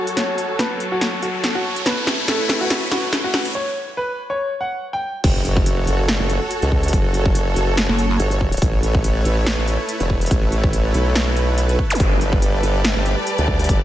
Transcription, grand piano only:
0.17 0.48 C#5 medium
0.59 0.82 B4 medium
0.92 1.14 F#4 medium
1.23 1.45 F#4 medium
1.55 1.78 F#4 medium
1.86 2.17 B4 medium
2.28 2.51 A4 medium
2.61 2.83 F#4 medium
2.92 3.14 F#4 medium
3.24 3.47 F#4 medium
3.55 3.86 C#5 loud
3.97 4.20 B4 medium
4.30 4.52 C#5 medium
4.61 4.83 F#5 medium
4.93 5.16 G5 medium

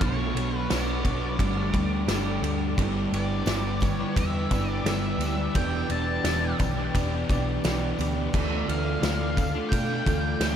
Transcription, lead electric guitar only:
0.05 0.57 C#5 medium
0.57 0.74 B4 medium
0.75 2.42 D5 medium
3.14 3.85 D5 medium
3.85 4.17 C#5 medium
4.17 4.70 E5 medium
4.70 4.88 D5 medium
4.89 5.59 E5 medium
5.55 5.91 G5 loud
5.92 6.56 A5 loud
8.69 9.75 F5 medium
9.69 10.55 G5 loud

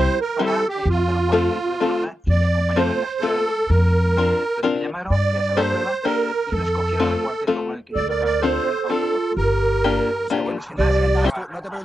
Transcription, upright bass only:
0.85 1.47 F2 medium
2.27 2.89 F2 medium
3.70 4.31 F2 medium
5.10 5.72 G2 medium
6.52 7.14 F2 medium
7.96 8.57 D2 medium
9.37 9.98 G1 medium
10.79 11.30 C2 medium

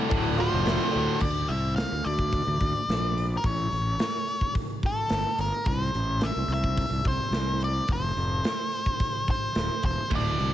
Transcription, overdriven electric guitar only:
0.09 0.35 D2 medium
0.09 0.36 A2 medium
0.09 0.37 D3 medium
0.37 0.61 D2 medium
0.37 0.62 A2 medium
0.37 0.63 D3 medium
0.62 0.89 D2 medium
0.62 0.91 A2 loud
0.62 0.91 D3 loud
0.91 1.19 D2 medium
0.91 1.19 A2 medium
0.91 1.19 D3 loud

